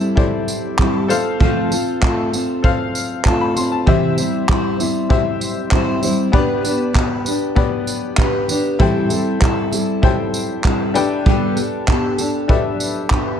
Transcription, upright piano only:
0, 0, Header, 1, 2, 480
1, 0, Start_track
1, 0, Tempo, 616016
1, 1097, Time_signature, 4, 2, 24, 8
1, 10434, End_track
2, 0, Start_track
2, 0, Title_t, "Upright piano"
2, 0, Program_c, 0, 0
2, 0, Control_c, 0, 64, 127
2, 0, Note_on_c, 0, 64, 79
2, 0, Note_on_c, 0, 67, 76
2, 0, Note_on_c, 0, 69, 78
2, 0, Note_on_c, 0, 72, 80
2, 0, Note_on_c, 0, 79, 84
2, 121, Note_off_c, 0, 64, 0
2, 121, Note_on_c, 0, 64, 77
2, 126, Note_off_c, 0, 67, 0
2, 126, Note_on_c, 0, 67, 64
2, 128, Note_off_c, 0, 69, 0
2, 128, Note_on_c, 0, 69, 66
2, 133, Note_off_c, 0, 72, 0
2, 133, Note_on_c, 0, 72, 69
2, 137, Note_on_c, 0, 74, 85
2, 833, Note_off_c, 0, 69, 0
2, 841, Note_off_c, 0, 72, 0
2, 845, Note_on_c, 0, 69, 88
2, 849, Note_off_c, 0, 64, 0
2, 852, Note_off_c, 0, 67, 0
2, 853, Note_on_c, 0, 72, 84
2, 857, Note_off_c, 0, 74, 0
2, 860, Note_on_c, 0, 77, 90
2, 869, Control_c, 0, 64, 0
2, 874, Note_off_c, 0, 79, 0
2, 990, Control_c, 0, 64, 127
2, 1682, Note_off_c, 0, 69, 0
2, 1686, Note_off_c, 0, 72, 0
2, 1689, Note_off_c, 0, 77, 0
2, 2045, Note_on_c, 0, 69, 75
2, 2053, Note_on_c, 0, 72, 65
2, 2062, Note_on_c, 0, 77, 88
2, 2534, Note_on_c, 0, 81, 62
2, 2650, Note_off_c, 0, 81, 0
2, 2656, Note_on_c, 0, 83, 73
2, 2771, Note_off_c, 0, 83, 0
2, 2777, Note_on_c, 0, 84, 69
2, 2882, Note_off_c, 0, 69, 0
2, 2886, Note_off_c, 0, 72, 0
2, 2891, Note_off_c, 0, 77, 0
2, 2891, Note_off_c, 0, 84, 0
2, 2896, Note_on_c, 0, 81, 64
2, 3011, Note_on_c, 0, 67, 78
2, 3021, Note_on_c, 0, 72, 70
2, 3027, Note_on_c, 0, 76, 97
2, 3028, Control_c, 0, 64, 0
2, 3125, Note_off_c, 0, 81, 0
2, 3143, Control_c, 0, 64, 127
2, 3845, Note_off_c, 0, 67, 0
2, 3850, Note_off_c, 0, 72, 0
2, 3853, Note_off_c, 0, 76, 0
2, 3969, Note_on_c, 0, 67, 76
2, 3974, Note_on_c, 0, 72, 74
2, 3983, Note_on_c, 0, 76, 86
2, 4804, Note_off_c, 0, 67, 0
2, 4806, Note_off_c, 0, 72, 0
2, 4811, Note_off_c, 0, 76, 0
2, 4923, Note_on_c, 0, 59, 81
2, 4929, Note_on_c, 0, 67, 77
2, 4933, Note_on_c, 0, 71, 80
2, 4939, Note_on_c, 0, 74, 96
2, 4948, Control_c, 0, 64, 0
2, 5105, Control_c, 0, 64, 127
2, 5761, Note_off_c, 0, 59, 0
2, 5764, Note_off_c, 0, 67, 0
2, 5765, Note_off_c, 0, 71, 0
2, 5768, Note_off_c, 0, 74, 0
2, 5886, Note_on_c, 0, 59, 79
2, 5890, Note_on_c, 0, 67, 72
2, 5895, Note_on_c, 0, 71, 74
2, 5900, Note_on_c, 0, 74, 84
2, 6721, Note_off_c, 0, 59, 0
2, 6723, Note_off_c, 0, 67, 0
2, 6726, Note_off_c, 0, 71, 0
2, 6729, Note_off_c, 0, 74, 0
2, 6849, Note_on_c, 0, 64, 93
2, 6853, Note_on_c, 0, 67, 76
2, 6858, Note_on_c, 0, 69, 82
2, 6861, Note_on_c, 0, 72, 84
2, 6864, Note_on_c, 0, 79, 89
2, 6866, Control_c, 0, 64, 0
2, 7017, Control_c, 0, 64, 127
2, 7682, Note_off_c, 0, 64, 0
2, 7685, Note_off_c, 0, 67, 0
2, 7687, Note_off_c, 0, 69, 0
2, 7688, Note_off_c, 0, 72, 0
2, 7690, Note_off_c, 0, 79, 0
2, 7808, Note_on_c, 0, 64, 76
2, 7810, Note_on_c, 0, 67, 73
2, 7815, Note_on_c, 0, 69, 71
2, 7820, Note_on_c, 0, 72, 81
2, 7823, Note_on_c, 0, 79, 80
2, 8515, Note_off_c, 0, 67, 0
2, 8520, Note_off_c, 0, 69, 0
2, 8524, Note_on_c, 0, 62, 92
2, 8527, Note_off_c, 0, 79, 0
2, 8527, Note_on_c, 0, 67, 87
2, 8531, Note_off_c, 0, 64, 0
2, 8532, Note_on_c, 0, 69, 83
2, 8534, Note_on_c, 0, 71, 84
2, 8537, Note_off_c, 0, 72, 0
2, 8539, Note_on_c, 0, 79, 100
2, 8545, Control_c, 0, 64, 0
2, 8664, Control_c, 0, 64, 127
2, 9359, Note_off_c, 0, 62, 0
2, 9361, Note_off_c, 0, 67, 0
2, 9363, Note_off_c, 0, 69, 0
2, 9364, Note_off_c, 0, 71, 0
2, 9367, Note_off_c, 0, 79, 0
2, 9723, Note_on_c, 0, 62, 73
2, 9727, Note_on_c, 0, 67, 75
2, 9731, Note_on_c, 0, 69, 72
2, 9735, Note_on_c, 0, 71, 69
2, 9741, Note_on_c, 0, 76, 79
2, 10434, Note_off_c, 0, 62, 0
2, 10434, Note_off_c, 0, 67, 0
2, 10434, Note_off_c, 0, 69, 0
2, 10434, Note_off_c, 0, 71, 0
2, 10434, Note_off_c, 0, 76, 0
2, 10434, End_track
0, 0, End_of_file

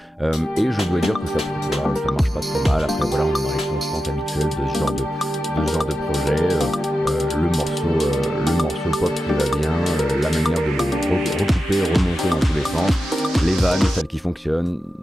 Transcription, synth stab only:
0, 0, Header, 1, 2, 480
1, 0, Start_track
1, 0, Key_signature, -2, "minor"
1, 0, Tempo, 465116
1, 338, Time_signature, 4, 2, 24, 8
1, 14463, End_track
2, 0, Start_track
2, 0, Title_t, "Synth stab"
2, 0, Program_c, 0, 62
2, 1059, Note_on_c, 0, 55, 75
2, 1059, Note_on_c, 0, 58, 69
2, 1059, Note_on_c, 0, 62, 69
2, 1059, Note_on_c, 0, 67, 84
2, 1282, Note_off_c, 0, 55, 0
2, 1282, Note_off_c, 0, 58, 0
2, 1282, Note_off_c, 0, 62, 0
2, 1282, Note_off_c, 0, 67, 0
2, 1910, Note_on_c, 0, 58, 82
2, 1910, Note_on_c, 0, 67, 94
2, 1911, Note_on_c, 0, 55, 87
2, 1911, Note_on_c, 0, 62, 79
2, 2038, Note_off_c, 0, 58, 0
2, 2038, Note_off_c, 0, 67, 0
2, 2039, Note_off_c, 0, 55, 0
2, 2039, Note_off_c, 0, 62, 0
2, 2978, Note_on_c, 0, 55, 77
2, 2978, Note_on_c, 0, 58, 72
2, 2978, Note_on_c, 0, 62, 70
2, 2978, Note_on_c, 0, 67, 87
2, 3201, Note_off_c, 0, 55, 0
2, 3201, Note_off_c, 0, 62, 0
2, 3202, Note_off_c, 0, 58, 0
2, 3202, Note_off_c, 0, 67, 0
2, 4898, Note_on_c, 0, 55, 80
2, 4898, Note_on_c, 0, 58, 73
2, 4898, Note_on_c, 0, 62, 72
2, 4898, Note_on_c, 0, 67, 87
2, 5122, Note_off_c, 0, 55, 0
2, 5122, Note_off_c, 0, 58, 0
2, 5122, Note_off_c, 0, 62, 0
2, 5122, Note_off_c, 0, 67, 0
2, 5751, Note_on_c, 0, 55, 92
2, 5751, Note_on_c, 0, 58, 83
2, 5751, Note_on_c, 0, 62, 80
2, 5751, Note_on_c, 0, 67, 100
2, 5878, Note_off_c, 0, 55, 0
2, 5878, Note_off_c, 0, 62, 0
2, 5879, Note_off_c, 0, 58, 0
2, 5879, Note_off_c, 0, 67, 0
2, 6817, Note_on_c, 0, 67, 87
2, 6818, Note_on_c, 0, 55, 80
2, 6818, Note_on_c, 0, 58, 73
2, 6818, Note_on_c, 0, 62, 74
2, 7041, Note_off_c, 0, 55, 0
2, 7041, Note_off_c, 0, 58, 0
2, 7041, Note_off_c, 0, 62, 0
2, 7041, Note_off_c, 0, 67, 0
2, 8738, Note_on_c, 0, 55, 80
2, 8738, Note_on_c, 0, 58, 70
2, 8738, Note_on_c, 0, 62, 75
2, 8738, Note_on_c, 0, 67, 84
2, 8961, Note_off_c, 0, 55, 0
2, 8961, Note_off_c, 0, 67, 0
2, 8962, Note_off_c, 0, 58, 0
2, 8962, Note_off_c, 0, 62, 0
2, 9591, Note_on_c, 0, 55, 90
2, 9591, Note_on_c, 0, 58, 82
2, 9591, Note_on_c, 0, 62, 86
2, 9591, Note_on_c, 0, 67, 104
2, 9718, Note_off_c, 0, 58, 0
2, 9718, Note_off_c, 0, 62, 0
2, 9719, Note_off_c, 0, 55, 0
2, 9719, Note_off_c, 0, 67, 0
2, 11138, Note_on_c, 0, 55, 90
2, 11138, Note_on_c, 0, 58, 83
2, 11138, Note_on_c, 0, 62, 80
2, 11138, Note_on_c, 0, 67, 101
2, 11251, Note_off_c, 0, 55, 0
2, 11251, Note_off_c, 0, 58, 0
2, 11251, Note_off_c, 0, 62, 0
2, 11251, Note_off_c, 0, 67, 0
2, 11270, Note_on_c, 0, 67, 105
2, 11271, Note_on_c, 0, 55, 97
2, 11271, Note_on_c, 0, 58, 87
2, 11271, Note_on_c, 0, 62, 88
2, 11845, Note_off_c, 0, 67, 0
2, 11846, Note_off_c, 0, 55, 0
2, 11846, Note_off_c, 0, 58, 0
2, 11846, Note_off_c, 0, 62, 0
2, 12578, Note_on_c, 0, 60, 73
2, 12578, Note_on_c, 0, 62, 68
2, 12578, Note_on_c, 0, 63, 68
2, 12578, Note_on_c, 0, 67, 82
2, 12801, Note_off_c, 0, 60, 0
2, 12801, Note_off_c, 0, 62, 0
2, 12801, Note_off_c, 0, 63, 0
2, 12801, Note_off_c, 0, 67, 0
2, 13539, Note_on_c, 0, 60, 81
2, 13539, Note_on_c, 0, 62, 72
2, 13539, Note_on_c, 0, 63, 70
2, 13539, Note_on_c, 0, 67, 87
2, 13761, Note_off_c, 0, 60, 0
2, 13761, Note_off_c, 0, 62, 0
2, 13761, Note_off_c, 0, 63, 0
2, 13761, Note_off_c, 0, 67, 0
2, 14463, End_track
0, 0, End_of_file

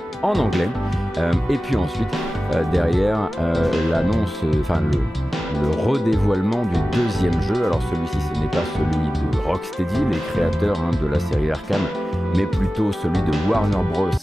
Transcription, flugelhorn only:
0, 0, Header, 1, 2, 480
1, 0, Start_track
1, 0, Key_signature, 1, "major"
1, 0, Tempo, 800000
1, 1757, Time_signature, 4, 2, 24, 8
1, 8508, End_track
2, 0, Start_track
2, 0, Title_t, "Flugelhorn"
2, 0, Program_c, 0, 56
2, 0, Note_on_c, 0, 69, 105
2, 79, Note_on_c, 0, 67, 103
2, 88, Note_off_c, 0, 69, 0
2, 802, Note_on_c, 0, 66, 104
2, 812, Note_off_c, 0, 67, 0
2, 1282, Note_on_c, 0, 67, 103
2, 1291, Note_off_c, 0, 66, 0
2, 1757, Note_off_c, 0, 67, 0
2, 1760, Note_on_c, 0, 69, 116
2, 1999, Note_on_c, 0, 72, 121
2, 2008, Note_off_c, 0, 69, 0
2, 2958, Note_off_c, 0, 72, 0
2, 3199, Note_on_c, 0, 71, 104
2, 3654, Note_off_c, 0, 71, 0
2, 3678, Note_on_c, 0, 69, 102
2, 3919, Note_on_c, 0, 67, 101
2, 3928, Note_off_c, 0, 69, 0
2, 4638, Note_on_c, 0, 66, 108
2, 4647, Note_off_c, 0, 67, 0
2, 5116, Note_on_c, 0, 67, 103
2, 5125, Note_off_c, 0, 66, 0
2, 5593, Note_off_c, 0, 67, 0
2, 5597, Note_on_c, 0, 69, 115
2, 5836, Note_on_c, 0, 72, 126
2, 5845, Note_off_c, 0, 69, 0
2, 6796, Note_off_c, 0, 72, 0
2, 7035, Note_on_c, 0, 71, 123
2, 7517, Note_on_c, 0, 69, 119
2, 7526, Note_off_c, 0, 71, 0
2, 7754, Note_on_c, 0, 67, 107
2, 7763, Note_off_c, 0, 69, 0
2, 8231, Note_off_c, 0, 67, 0
2, 8235, Note_on_c, 0, 67, 112
2, 8508, Note_off_c, 0, 67, 0
2, 8508, End_track
0, 0, End_of_file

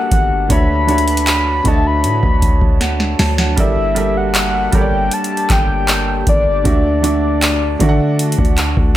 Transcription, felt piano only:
0, 0, Header, 1, 2, 480
1, 0, Start_track
1, 0, Key_signature, 2, "major"
1, 0, Tempo, 769231
1, 313, Time_signature, 4, 2, 24, 8
1, 5594, End_track
2, 0, Start_track
2, 0, Title_t, "Felt piano"
2, 0, Program_c, 0, 0
2, 0, Control_c, 0, 64, 127
2, 0, Note_on_c, 0, 55, 78
2, 0, Note_on_c, 0, 67, 70
2, 0, Note_on_c, 0, 69, 74
2, 0, Note_on_c, 0, 70, 72
2, 0, Note_on_c, 0, 74, 86
2, 303, Note_on_c, 0, 50, 78
2, 308, Note_on_c, 0, 62, 70
2, 313, Note_on_c, 0, 66, 70
2, 318, Note_on_c, 0, 73, 75
2, 321, Note_off_c, 0, 69, 0
2, 321, Control_c, 0, 64, 0
2, 322, Note_on_c, 0, 76, 89
2, 323, Note_off_c, 0, 55, 0
2, 324, Note_off_c, 0, 70, 0
2, 325, Note_off_c, 0, 67, 0
2, 326, Note_off_c, 0, 74, 0
2, 423, Control_c, 0, 64, 127
2, 524, Note_off_c, 0, 50, 0
2, 527, Note_off_c, 0, 62, 0
2, 529, Note_off_c, 0, 66, 0
2, 532, Note_off_c, 0, 73, 0
2, 534, Note_off_c, 0, 76, 0
2, 544, Note_on_c, 0, 50, 77
2, 548, Note_on_c, 0, 62, 74
2, 553, Note_on_c, 0, 66, 69
2, 558, Note_on_c, 0, 73, 69
2, 562, Note_on_c, 0, 76, 85
2, 981, Note_off_c, 0, 50, 0
2, 983, Note_off_c, 0, 62, 0
2, 985, Note_off_c, 0, 66, 0
2, 988, Note_off_c, 0, 73, 0
2, 990, Note_off_c, 0, 76, 0
2, 1023, Note_on_c, 0, 50, 76
2, 1028, Note_on_c, 0, 62, 69
2, 1033, Note_on_c, 0, 66, 70
2, 1038, Note_on_c, 0, 73, 69
2, 1042, Note_on_c, 0, 75, 68
2, 1078, Note_off_c, 0, 75, 0
2, 1083, Note_on_c, 0, 76, 82
2, 1752, Note_on_c, 0, 78, 67
2, 1893, Note_off_c, 0, 50, 0
2, 1895, Note_off_c, 0, 62, 0
2, 1898, Note_off_c, 0, 66, 0
2, 1900, Note_off_c, 0, 73, 0
2, 1923, Note_off_c, 0, 76, 0
2, 1980, Note_off_c, 0, 78, 0
2, 1993, Note_on_c, 0, 81, 73
2, 2107, Note_off_c, 0, 81, 0
2, 2114, Note_on_c, 0, 78, 65
2, 2223, Note_on_c, 0, 55, 76
2, 2229, Note_on_c, 0, 67, 68
2, 2233, Note_on_c, 0, 69, 67
2, 2238, Note_on_c, 0, 70, 71
2, 2241, Control_c, 0, 64, 0
2, 2242, Note_on_c, 0, 74, 84
2, 2341, Note_off_c, 0, 78, 0
2, 2362, Control_c, 0, 64, 127
2, 2444, Note_off_c, 0, 55, 0
2, 2447, Note_off_c, 0, 67, 0
2, 2449, Note_off_c, 0, 69, 0
2, 2451, Note_off_c, 0, 70, 0
2, 2454, Note_off_c, 0, 74, 0
2, 2462, Note_on_c, 0, 55, 78
2, 2467, Note_on_c, 0, 67, 68
2, 2472, Note_on_c, 0, 69, 70
2, 2477, Note_on_c, 0, 70, 69
2, 2481, Note_on_c, 0, 76, 86
2, 2900, Note_off_c, 0, 55, 0
2, 2902, Note_off_c, 0, 67, 0
2, 2905, Note_off_c, 0, 69, 0
2, 2907, Note_off_c, 0, 70, 0
2, 2909, Note_off_c, 0, 76, 0
2, 2943, Note_on_c, 0, 55, 75
2, 2948, Note_on_c, 0, 67, 73
2, 2952, Note_on_c, 0, 69, 71
2, 2957, Note_on_c, 0, 70, 66
2, 2961, Note_on_c, 0, 73, 67
2, 2998, Note_off_c, 0, 73, 0
2, 3003, Note_on_c, 0, 74, 86
2, 3813, Note_off_c, 0, 55, 0
2, 3815, Note_off_c, 0, 67, 0
2, 3817, Note_off_c, 0, 69, 0
2, 3820, Note_off_c, 0, 70, 0
2, 3843, Note_off_c, 0, 74, 0
2, 4142, Note_on_c, 0, 50, 76
2, 4147, Note_on_c, 0, 62, 69
2, 4152, Note_on_c, 0, 66, 74
2, 4157, Note_on_c, 0, 74, 73
2, 4161, Control_c, 0, 64, 0
2, 4161, Note_on_c, 0, 76, 90
2, 4256, Control_c, 0, 64, 127
2, 4364, Note_off_c, 0, 50, 0
2, 4366, Note_off_c, 0, 62, 0
2, 4368, Note_off_c, 0, 66, 0
2, 4371, Note_off_c, 0, 74, 0
2, 4373, Note_off_c, 0, 76, 0
2, 4382, Note_on_c, 0, 50, 76
2, 4387, Note_on_c, 0, 62, 73
2, 4392, Note_on_c, 0, 66, 68
2, 4397, Note_on_c, 0, 74, 74
2, 4402, Note_on_c, 0, 76, 86
2, 4820, Note_off_c, 0, 50, 0
2, 4822, Note_off_c, 0, 62, 0
2, 4825, Note_off_c, 0, 66, 0
2, 4827, Note_off_c, 0, 74, 0
2, 4830, Note_off_c, 0, 76, 0
2, 4863, Note_on_c, 0, 50, 88
2, 4867, Note_on_c, 0, 62, 85
2, 4873, Note_on_c, 0, 66, 87
2, 4877, Note_on_c, 0, 74, 80
2, 4882, Note_on_c, 0, 76, 77
2, 4918, Note_off_c, 0, 76, 0
2, 4922, Note_on_c, 0, 78, 108
2, 5594, Note_off_c, 0, 50, 0
2, 5594, Note_off_c, 0, 62, 0
2, 5594, Note_off_c, 0, 66, 0
2, 5594, Note_off_c, 0, 74, 0
2, 5594, Note_off_c, 0, 78, 0
2, 5594, End_track
0, 0, End_of_file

